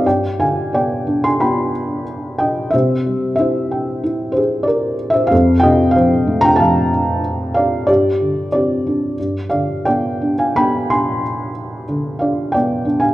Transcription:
X:1
M:4/4
L:1/16
Q:1/4=92
K:Gphr
V:1 name="Felt piano"
[dg]2 [fa]2 [dg]3 [ac'] [g=b]4 z2 [eg]2 | [c=e]4 [ce]6 [Ac]2 [Bd]3 [ce] | [cf]2 [eg]2 [cf]3 [gb] [f=a]4 z2 [df]2 | [Gd]4 [Gd]6 [df]2 [dg]3 [fa] |
[g=b]2 [ac']2 z6 [df]2 [dg]3 [fa] |]
V:2 name="Felt piano"
G,,2 D,2 =B,2 D2 B,8 | C,2 G,2 =E2 g2 E8 | F,,2 C,2 F,2 =A,2 F,8 | G,,2 D,2 C2 D2 G,,2 D,2 =B,2 D2 |
=B,8 D,2 D2 B,2 D2 |]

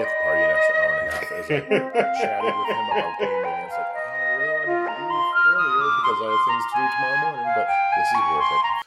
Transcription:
X:1
M:6/8
L:1/8
Q:3/8=84
K:Eb
V:1 name="Flute"
e4- e z | C f g c' b a | =B g f e3 | F b c' f' e' d' |
c' c' b a3 | [K:Fm] f g a d' c' b |]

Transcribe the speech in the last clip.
at the party an extra hour and a half as I chatted with him about gaming, and it's like, oh, I really wanted to leave earlier because I have things to do tomorrow morning, but this is worth it.